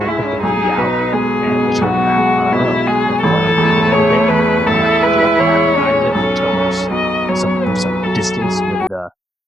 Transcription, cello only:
0.08 0.27 E4 medium
0.25 0.41 C#4 medium
0.42 1.15 D#4 medium
1.13 2.87 B3 medium
3.59 4.68 A3 loud
4.67 5.78 E4 loud
5.77 6.15 C#4 loud
6.16 6.93 C#4 medium
6.92 8.43 B3 medium

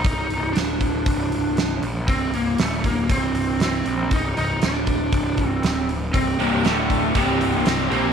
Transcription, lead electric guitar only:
0.00 0.53 D#4 medium
0.53 1.77 D4 medium
2.09 2.35 C4 medium
2.35 2.60 A#3 medium
2.60 2.83 A3 medium
2.86 3.11 A#3 medium
3.11 3.62 C4 medium
3.63 4.14 C4 medium
4.13 4.37 D#4 loud
4.38 4.64 D#4 medium
4.64 5.47 D4 medium
5.47 5.86 C4 medium
6.13 6.39 C4 medium
6.40 6.66 A#3 medium
6.66 7.16 A3 medium
7.17 7.66 C4 medium
7.67 7.90 C4 medium
7.92 8.12 C4 medium

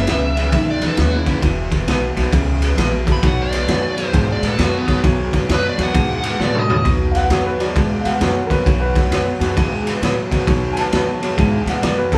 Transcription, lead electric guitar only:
0.00 0.67 E5 medium
0.70 0.83 D5 medium
0.86 0.99 A4 medium
1.01 1.16 F#4 medium
1.16 1.38 E4 medium
3.12 3.25 B5 medium
3.27 3.40 F#5 medium
3.42 4.04 D5 loud
4.04 4.28 C5 loud
4.32 4.45 D5 loud
4.47 4.63 A4 medium
4.63 4.76 F#4 medium
4.78 5.00 B3 loud
5.54 5.66 B4 medium
5.69 5.82 D5 medium
5.83 6.40 F#5 medium
6.44 6.59 D5 loud
6.59 6.86 D#5 medium

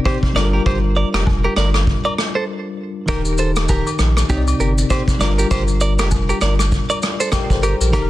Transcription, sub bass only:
0.36 0.60 G1 medium
0.66 1.04 G1 loud
1.14 1.48 F1 medium
1.57 1.95 G1 medium
3.08 3.83 D#1 loud
3.99 4.24 A#1 medium
4.30 4.54 C2 loud
4.60 4.84 G1 loud
5.21 5.45 G1 loud
5.51 6.00 G1 loud
5.99 6.33 F1 medium
6.42 6.80 G1 loud
7.50 7.75 G1 loud
7.81 7.95 A#1 medium
7.93 8.10 D#1 loud

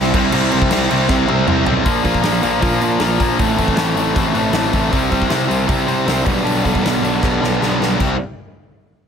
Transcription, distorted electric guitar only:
0.00 0.12 C3 medium
0.00 0.13 G3 medium
0.00 0.13 C4 medium
0.00 0.13 E4 medium
0.14 0.31 C3 loud
0.14 0.31 G3 loud
0.14 0.32 C4 loud
0.14 0.32 E4 loud
0.32 0.50 C3 loud
0.32 0.51 G3 loud
0.32 0.52 C4 loud
0.32 0.52 E4 loud
0.52 0.69 C3 loud
0.52 0.70 G3 medium
0.52 0.70 C4 medium
0.52 0.71 E4 medium
0.70 0.88 C3 medium
0.70 0.88 G3 medium
0.70 0.89 C4 medium
0.70 0.89 E4 loud
0.89 1.08 C3 medium
0.89 1.08 G3 medium
0.89 1.08 C4 medium
0.89 1.09 E4 loud
1.09 1.26 C3 loud
1.09 1.27 G3 medium
1.09 1.27 C4 loud
1.09 1.28 E4 loud
1.27 1.46 C3 medium
1.27 1.47 G3 medium
1.27 1.46 C4 medium
1.27 1.47 E4 loud
1.47 1.64 C3 medium
1.47 1.65 G3 medium
1.47 1.65 C4 medium
1.47 1.66 E4 medium
1.66 1.84 C3 medium
1.66 1.84 G3 loud
1.66 1.85 C4 medium
1.66 1.85 E4 medium
1.85 2.02 A#2 medium
1.85 2.03 F3 medium
1.85 2.03 A#3 loud
1.85 2.03 D4 loud
1.85 2.04 F4 loud
2.03 2.22 A#2 medium
2.03 2.22 F3 medium
2.03 2.22 A#3 medium
2.03 2.22 D4 medium
2.03 2.23 F4 medium
2.23 2.40 A#2 medium
2.23 2.41 F3 medium
2.23 2.41 A#3 medium
2.23 2.41 D4 loud
2.23 2.41 F4 loud
2.41 2.59 A#2 medium
2.41 2.60 F3 medium
2.41 2.59 A#3 medium
2.41 2.60 D4 medium
2.41 2.61 F4 medium
2.60 2.80 A#2 medium
2.60 2.80 F3 medium
2.60 2.80 A#3 medium
2.60 2.81 D4 medium
2.60 2.81 F4 medium
2.81 2.98 A#2 medium
2.81 2.99 F3 medium
2.81 2.99 A#3 loud
2.81 2.99 D4 medium
2.81 3.00 F4 loud
2.99 3.17 A#2 medium
2.99 3.18 F3 medium
2.99 3.18 A#3 medium
2.99 3.18 D4 medium
2.99 3.19 F4 medium
3.19 3.37 A#2 medium
3.19 3.38 F3 medium
3.19 3.38 A#3 medium
3.19 3.38 D4 medium
3.19 3.38 F4 medium
3.38 3.56 A2 medium
3.38 3.57 E3 loud
3.38 3.56 A3 loud
3.38 3.58 C4 medium
3.38 3.58 E4 medium
3.57 3.76 A2 medium
3.57 3.77 E3 medium
3.57 3.77 A3 medium
3.57 3.78 C4 medium
3.57 3.78 E4 medium
3.77 3.96 A2 medium
3.77 3.96 E3 medium
3.77 3.97 A3 loud
3.77 3.97 C4 loud
3.77 3.97 E4 loud
3.97 4.13 A2 medium
3.97 4.13 E3 medium
3.97 4.14 A3 medium
3.97 4.14 C4 medium
3.97 4.15 E4 medium
4.14 4.31 A2 medium
4.14 4.32 E3 medium
4.14 4.33 A3 medium
4.14 4.33 C4 medium
4.14 4.33 E4 medium
4.33 4.52 A2 medium
4.33 4.53 E3 medium
4.33 4.53 A3 medium
4.33 4.53 C4 medium
4.33 4.54 E4 loud
4.53 4.72 A2 medium
4.53 4.72 E3 medium
4.53 4.72 A3 medium
4.53 4.72 C4 medium
4.53 4.73 E4 medium
4.73 4.91 A2 medium
4.73 4.90 E3 medium
4.73 4.90 A3 medium
4.73 4.90 C4 medium
4.73 4.90 E4 medium
4.90 5.08 C3 medium
4.90 5.10 G3 medium
4.90 5.09 C4 loud
4.90 5.09 E4 loud
5.09 5.27 C3 medium
5.09 5.29 G3 medium
5.09 5.29 C4 medium
5.09 5.29 E4 loud
5.28 5.46 C3 loud
5.28 5.47 G3 medium
5.28 5.47 C4 medium
5.28 5.48 E4 loud
5.48 5.66 C3 medium
5.48 5.67 G3 medium
5.48 5.67 C4 medium
5.48 5.67 E4 medium
5.67 5.85 C3 medium
5.67 5.87 G3 medium
5.67 5.87 C4 medium
5.67 5.87 E4 medium
5.87 6.04 C3 medium
5.87 6.05 G3 medium
5.87 6.05 C4 loud
5.87 6.05 E4 loud
6.05 6.23 C3 medium
6.05 6.24 G3 medium
6.05 6.25 C4 medium
6.05 6.25 E4 medium
6.24 6.42 B2 medium
6.24 6.43 G3 medium
6.24 6.43 B3 loud
6.24 6.43 D4 loud
6.44 6.62 B2 medium
6.44 6.61 G3 medium
6.44 6.62 B3 loud
6.44 6.63 D4 medium
6.62 6.80 B2 medium
6.62 6.81 G3 medium
6.62 6.81 B3 medium
6.62 6.82 D4 medium
6.81 7.01 B2 medium
6.81 7.01 G3 medium
6.81 7.02 B3 medium
6.81 7.02 D4 medium
7.02 7.21 B2 medium
7.02 7.21 G3 medium
7.02 7.21 B3 medium
7.02 7.21 D4 medium
7.22 7.40 B2 medium
7.22 7.40 G3 medium
7.22 7.41 B3 medium
7.22 7.41 D4 medium
7.42 7.60 B2 medium
7.42 7.61 G3 medium
7.42 7.61 B3 medium
7.42 7.61 D4 medium
7.61 7.79 B2 medium
7.61 7.78 G3 medium
7.61 7.79 B3 medium
7.61 7.79 D4 medium
7.80 7.98 B2 medium
7.80 7.98 G3 medium
7.80 7.99 B3 medium
7.80 7.99 D4 medium
7.99 8.15 C3 medium
7.99 8.15 G3 medium
7.99 8.15 C4 medium
7.99 8.15 E4 loud

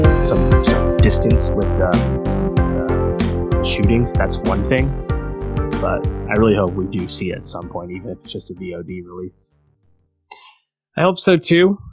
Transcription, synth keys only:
0.04 0.39 F4 medium
0.04 0.40 G4 medium
0.04 0.40 C5 loud
0.51 0.63 F4 medium
0.51 0.64 G4 medium
0.51 0.64 C5 loud
0.67 1.61 F4 medium
0.67 1.62 G4 medium
0.67 1.62 D5 loud
2.57 2.80 F4 medium
2.57 2.81 G4 medium
2.57 2.81 C5 loud
2.89 3.36 F4 medium
2.89 3.36 G4 medium
2.89 3.36 A4 loud
3.51 4.46 F4 medium
3.51 4.46 G4 medium
3.51 4.46 C5 loud
5.09 5.45 D4 medium
5.09 5.45 G4 medium
5.09 5.45 A#4 loud
5.57 5.69 D4 medium
5.57 5.69 G4 medium
5.57 5.69 A4 loud
5.72 6.67 D4 medium
5.72 6.67 G4 medium
5.72 6.67 A#4 medium
7.62 7.86 D4 medium
7.62 7.86 G4 medium
7.62 7.86 A#4 medium
7.94 8.41 D4 medium
7.94 8.41 G4 medium
7.94 8.41 A#4 medium
8.56 9.51 D4 medium
8.56 9.51 G4 medium
8.56 9.51 A#4 medium

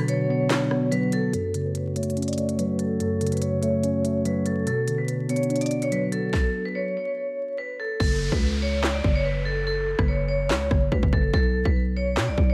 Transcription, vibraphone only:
0.09 0.28 C#5 medium
0.30 0.89 C#5 medium
0.92 1.11 B4 medium
1.13 1.32 A4 medium
1.33 1.63 A4 loud
1.66 1.75 B4 medium
1.96 2.26 C#5 medium
2.27 2.47 D5 medium
2.49 2.58 C#5 medium
2.59 2.78 B4 medium
2.79 2.99 A4 medium
3.00 3.30 A4 medium
3.32 3.41 B4 medium
3.41 3.60 C#5 medium
3.62 4.21 C#5 medium
4.25 4.45 B4 medium
4.46 4.66 A4 medium
4.67 4.97 A4 loud
4.98 5.08 B4 medium
5.30 5.59 C#5 medium
5.61 5.81 D5 medium
5.83 5.92 C#5 medium
5.92 6.12 B4 medium
6.12 6.32 A4 medium
6.33 6.63 A4 medium
6.65 6.75 B4 medium
6.75 6.95 C#5 medium
6.97 7.55 C#5 medium
7.58 7.78 B4 medium
7.80 7.99 A4 medium
8.00 8.30 A4 loud
8.32 8.41 B4 medium
8.62 8.92 C#5 medium
8.94 9.14 D5 medium
9.15 9.25 C#5 medium
9.25 9.45 B4 medium
9.45 9.65 A4 medium
9.67 9.97 A4 medium
9.99 10.08 B4 medium
10.08 10.27 C#5 medium
10.28 10.88 C#5 medium
10.92 11.12 B4 medium
11.13 11.32 A4 medium
11.34 11.64 A4 loud
11.65 11.74 B4 medium
11.96 12.26 C#5 medium
12.28 12.48 D5 medium
12.50 12.53 C#5 medium

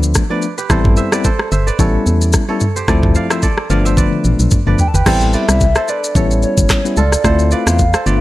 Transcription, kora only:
0.00 0.39 A4 medium
0.00 0.31 B4 medium
0.00 0.30 D5 medium
0.00 0.52 E5 medium
0.30 0.57 B4 medium
0.30 1.12 D5 medium
0.58 2.00 G4 medium
0.58 0.76 B4 medium
0.70 1.25 A4 medium
0.70 0.98 C5 medium
0.97 1.19 C5 medium
0.97 1.51 E5 medium
1.12 1.30 B4 medium
1.12 1.66 D5 medium
1.24 1.79 A4 medium
1.24 1.52 C5 medium
1.52 1.74 C5 medium
1.52 2.55 E5 medium
1.67 2.82 B4 medium
1.67 1.85 D5 medium
1.79 2.49 A4 medium
1.79 2.48 C#5 medium
2.49 2.89 A4 medium
2.49 2.82 C#5 medium
2.76 4.18 G4 medium
2.76 3.31 C5 medium
2.88 3.43 A4 medium
2.88 3.16 D5 medium
3.16 3.42 D5 medium
3.16 3.37 F5 medium
3.31 3.86 C5 medium
3.31 3.76 E5 medium
3.43 4.75 A4 medium
3.43 3.70 D5 medium
3.70 3.97 D5 medium
3.70 3.91 F5 medium
3.85 4.04 C5 medium
3.85 4.89 E5 medium
3.98 4.67 B4 medium
3.98 4.67 D5 medium
4.67 4.94 B4 medium
4.67 5.33 D5 medium
4.94 6.36 G4 medium
4.94 5.13 B4 medium
5.07 5.76 A4 medium
5.07 5.41 C5 medium
5.34 5.82 B4 medium
5.34 5.88 D5 medium
5.76 6.16 A4 medium
5.76 5.95 C5 medium
5.88 7.12 B4 medium
5.88 6.21 D5 medium
6.15 6.97 A4 medium
6.15 7.31 C#5 medium
6.97 8.20 F4 medium
6.97 7.25 A4 medium
7.25 7.94 A4 medium
7.25 7.59 C5 loud
7.52 8.00 B4 medium
7.52 8.06 D5 medium
7.94 8.20 A4 medium
7.94 8.13 C5 medium
8.06 8.20 B4 medium
8.06 8.20 D5 medium

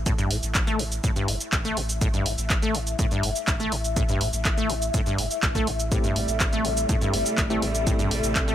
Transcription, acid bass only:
0.06 0.13 A2 loud
0.18 0.32 G2 loud
0.31 0.37 A2 medium
0.67 0.81 A3 loud
0.80 0.84 A2 medium
1.04 1.11 A2 loud
1.16 1.30 G2 loud
1.28 1.35 A2 medium
1.65 1.79 A3 loud
1.77 1.81 A2 medium
2.02 2.08 A2 loud
2.14 2.27 G2 loud
2.26 2.33 A2 medium
2.62 2.76 A3 loud
2.75 2.79 A2 medium
2.99 3.06 A2 loud
3.11 3.25 G2 loud
3.23 3.30 A2 medium
3.60 3.74 A3 loud
3.72 3.76 A2 medium
3.96 4.03 A2 loud
4.09 4.22 G2 loud
4.21 4.28 A2 medium
4.57 4.71 A3 loud
4.70 4.74 A2 medium
4.94 5.01 A2 loud
5.06 5.20 G2 loud
5.18 5.25 A2 medium
5.55 5.69 A3 loud
5.67 5.71 A2 medium
5.92 5.98 A2 loud
6.04 6.18 G2 loud
6.16 6.20 A2 medium
6.53 6.66 A3 loud
6.65 6.69 A2 medium
6.89 6.96 A2 loud
7.01 7.15 G2 loud
7.14 7.18 A2 medium
7.50 7.64 A3 loud
7.62 7.66 A2 medium
7.87 7.94 A2 loud
7.99 8.13 G2 loud
8.11 8.15 A2 medium
8.48 8.55 A3 loud

